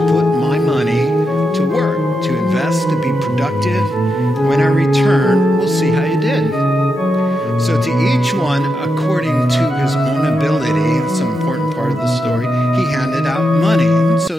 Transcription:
0.00 0.30 E3 medium
0.00 1.23 G#4 medium
0.37 0.56 D#3 medium
0.60 0.79 C#3 medium
0.83 1.01 B2 medium
1.05 1.23 D#3 medium
1.27 1.46 E3 medium
1.27 1.64 C#5 medium
1.48 1.67 F#3 medium
1.70 1.90 E3 medium
1.70 2.57 C5 medium
1.93 2.12 D#3 medium
2.14 2.34 E3 medium
2.37 2.56 F#3 medium
2.59 2.78 E3 medium
2.59 3.86 B4 loud
2.81 3.00 D#3 medium
3.02 3.21 C#3 medium
3.25 3.44 B2 medium
3.47 3.84 G#2 medium
3.92 4.10 A2 medium
3.92 4.28 A4 loud
4.14 4.32 B2 medium
4.35 5.19 C#3 medium
4.35 4.72 G#4 medium
4.79 5.15 G#4 loud
5.21 5.58 F#3 medium
5.21 6.48 A4 loud
5.65 6.02 E3 medium
6.09 6.46 D#3 medium
6.52 6.90 C#3 medium
6.52 6.90 D#5 loud
6.97 7.35 F#3 medium
6.97 7.84 C#5 medium
7.43 7.80 A#2 medium
7.87 8.25 B2 medium
7.87 8.98 B4 medium
8.32 8.71 C#3 medium
8.78 9.17 D#3 medium
9.02 9.21 C#5 medium
9.25 9.63 B2 medium
9.25 9.44 D#5 medium
9.49 9.67 E5 medium
9.70 10.09 C#3 medium
9.70 9.89 F#5 medium
9.91 10.11 E5 medium
10.15 10.53 D#3 medium
10.15 10.34 D#5 medium
10.38 10.57 C#5 medium
10.60 10.99 D#3 medium
10.60 11.93 B4 medium
11.06 11.25 F#3 medium
11.31 11.49 E3 medium
11.52 11.71 D#3 medium
11.75 11.94 C#3 medium
11.97 12.16 B2 medium
11.97 12.35 E5 medium
12.21 12.39 A#2 medium
12.43 12.81 B2 medium
12.43 13.29 D#5 medium
12.89 13.07 C#3 medium
13.11 13.29 D#3 medium
13.34 14.18 E3 medium
13.34 14.28 C#5 loud
14.22 14.28 F#3 medium

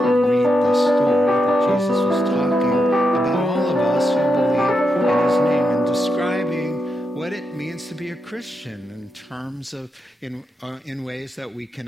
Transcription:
0.04 0.23 B3 medium
0.24 0.64 B3 medium
0.45 0.85 D4 medium
0.65 1.06 B3 medium
0.86 1.47 D4 medium
1.07 1.73 B3 medium
1.27 1.73 G4 medium
1.48 1.73 D4 medium
1.69 3.34 G3 medium
1.89 2.30 B3 medium
2.10 2.50 E4 medium
2.31 2.71 B3 medium
2.52 3.12 E4 medium
2.72 3.38 B3 medium
2.93 3.38 G4 medium
3.13 3.38 E4 medium
3.34 4.96 F#3 medium
3.55 3.95 C4 medium
3.76 4.16 D4 medium
3.96 4.36 C4 medium
4.16 4.78 D4 medium
4.37 5.01 C4 medium
4.58 4.69 G4 medium
4.69 5.04 A4 soft
4.79 5.04 D4 medium
4.96 9.27 F#3 medium
5.01 9.32 B3 medium
5.01 9.35 D4 medium
5.08 9.39 F#4 medium

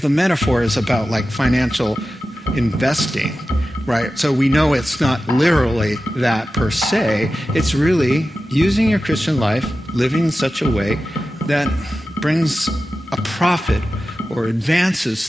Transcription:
0.42 taiko medium
0.42 taiko low-mid medium
0.42 taiko high medium
0.42 high woodblock medium
0.57 taiko high soft
0.68 taiko low-mid medium
0.68 taiko high soft
0.68 high woodblock soft
0.83 taiko high soft
0.83 high woodblock soft
0.93 taiko low-mid medium
0.93 taiko high medium
0.93 high woodblock soft
1.19 taiko low-mid medium
1.19 taiko high soft
1.19 high woodblock soft
1.34 taiko high soft
1.34 high woodblock soft
1.45 taiko loud
1.45 taiko high medium
1.45 high woodblock soft
1.61 taiko high soft
1.71 taiko high soft
1.71 high woodblock soft
1.86 taiko high soft
1.86 high woodblock soft
1.96 taiko high medium
1.96 high woodblock soft
2.13 taiko high soft
2.21 taiko high soft
2.21 high woodblock soft
2.37 taiko high soft
2.37 high woodblock soft
2.47 taiko medium
2.47 taiko mid medium
2.47 taiko high medium
2.47 high woodblock medium
2.65 taiko high soft
2.72 taiko mid medium
2.72 taiko high soft
2.72 high woodblock soft
2.88 taiko high soft
2.88 high woodblock soft
2.98 taiko mid medium
2.98 taiko high medium
2.98 high woodblock soft
3.24 taiko mid medium
3.24 taiko high medium
3.24 high woodblock soft
3.39 taiko high soft
3.39 high woodblock soft
3.49 taiko medium
3.49 taiko high medium
3.49 high woodblock soft
3.66 taiko high soft
3.75 taiko high soft
3.75 high woodblock soft
3.93 taiko high soft
4.01 taiko high medium
4.01 high woodblock soft
4.18 taiko high soft
4.27 high woodblock soft
4.42 taiko high soft
4.42 high woodblock soft
4.52 taiko medium
4.52 taiko high medium
4.52 high woodblock soft
4.69 taiko high soft
4.78 taiko high soft
4.78 high woodblock soft
4.93 taiko high soft
4.93 high woodblock soft
5.04 taiko low-mid medium
5.04 taiko high medium
5.04 high woodblock soft
5.29 taiko rim medium
5.29 taiko high soft
5.29 high woodblock soft
5.45 taiko high soft
5.45 high woodblock soft
5.55 taiko medium
5.55 taiko low-mid medium
5.55 taiko high medium
5.55 high woodblock soft
5.70 taiko low-mid medium
5.70 taiko high soft
5.80 taiko low-mid medium
5.80 taiko high soft
5.80 high woodblock soft
5.96 taiko high soft
5.96 high woodblock soft
6.06 taiko high medium
6.06 high woodblock soft
6.22 taiko high soft
6.32 taiko high soft
6.32 high woodblock soft
6.47 taiko high soft
6.47 high woodblock soft
6.57 taiko medium
6.57 taiko low-mid medium
6.57 taiko mid medium
6.57 taiko high medium
6.57 high woodblock medium
6.73 taiko high soft
6.82 taiko rim medium
6.82 taiko high soft
6.82 high woodblock soft
6.98 taiko high soft
6.98 high woodblock soft
7.08 taiko high medium
7.08 high woodblock soft
7.23 taiko low-mid medium
7.23 taiko mid medium
7.23 taiko high soft
7.34 taiko high soft
7.34 high woodblock soft
7.49 taiko low-mid medium
7.49 taiko mid medium
7.49 taiko high soft
7.49 high woodblock soft
7.58 taiko medium
7.58 taiko low-mid medium
7.58 taiko mid medium
7.58 taiko high medium
7.58 high woodblock soft
7.75 taiko high soft
7.84 taiko low-mid medium
7.84 taiko mid medium
7.84 high woodblock soft
7.99 taiko low-mid medium
7.99 taiko mid medium
7.99 high woodblock soft
8.10 taiko high medium
8.10 high woodblock soft
8.25 taiko high soft
8.36 taiko high medium
8.36 high woodblock soft
8.51 taiko high soft
8.51 high woodblock soft
8.61 taiko medium
8.61 taiko low-mid medium
8.61 taiko high medium
8.61 high woodblock soft
8.77 taiko high soft
8.87 taiko low-mid medium
8.87 taiko high medium
8.87 high woodblock soft
9.02 taiko high soft
9.02 high woodblock soft
9.12 taiko low-mid medium
9.12 taiko high medium
9.12 high woodblock soft
9.37 taiko low-mid medium
9.37 taiko high medium
9.37 high woodblock soft
9.53 taiko high soft
9.53 high woodblock soft
9.63 taiko medium
9.63 taiko high medium
9.63 high woodblock soft
9.78 taiko high soft
9.89 taiko high soft
9.89 high woodblock soft
10.04 taiko high soft
10.04 high woodblock soft
10.14 taiko high medium
10.14 high woodblock soft
10.29 taiko high soft
10.39 taiko high medium
10.39 high woodblock soft
10.54 taiko high soft
10.54 high woodblock soft
10.65 taiko medium
10.65 taiko mid medium
10.65 taiko high medium
10.65 high woodblock medium
10.80 taiko high soft
10.90 taiko mid medium
10.90 taiko high soft
10.90 high woodblock soft
11.05 taiko high soft
11.05 high woodblock soft
11.16 taiko mid medium
11.16 taiko high medium
11.16 high woodblock soft
11.41 taiko mid medium
11.41 taiko high medium
11.41 high woodblock soft
11.56 taiko high soft
11.66 taiko loud
11.66 taiko high medium
11.66 high woodblock soft
11.82 taiko high soft
11.92 taiko high soft
11.92 high woodblock soft
12.07 taiko high soft
12.07 high woodblock soft
12.17 taiko high medium
12.17 high woodblock soft
12.33 taiko high soft
12.42 taiko high soft
12.42 high woodblock soft
12.57 taiko high soft
12.57 high woodblock soft
12.67 taiko medium
12.67 taiko high medium
12.67 high woodblock soft
12.82 taiko high soft
12.93 taiko high medium
12.93 high woodblock soft
13.08 taiko high soft
13.08 high woodblock soft
13.18 taiko low-mid medium
13.18 taiko high medium
13.18 high woodblock soft
13.43 taiko rim medium
13.43 taiko high soft
13.43 high woodblock soft
13.58 taiko high soft
13.58 high woodblock soft
13.68 taiko medium
13.68 taiko low-mid medium
13.68 taiko high medium
13.68 high woodblock soft
13.84 taiko low-mid medium
13.84 taiko high soft
13.93 taiko low-mid medium
13.93 taiko high soft
13.93 high woodblock soft
14.08 taiko high soft
14.08 high woodblock soft
14.19 taiko high medium
14.19 high woodblock soft
14.35 taiko high soft
14.44 taiko high soft
14.44 high woodblock soft

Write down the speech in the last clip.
the metaphor is about like financial investing, right? So we know it's not literally that per se. It's really using your Christian life, living in such a way that brings a profit or advances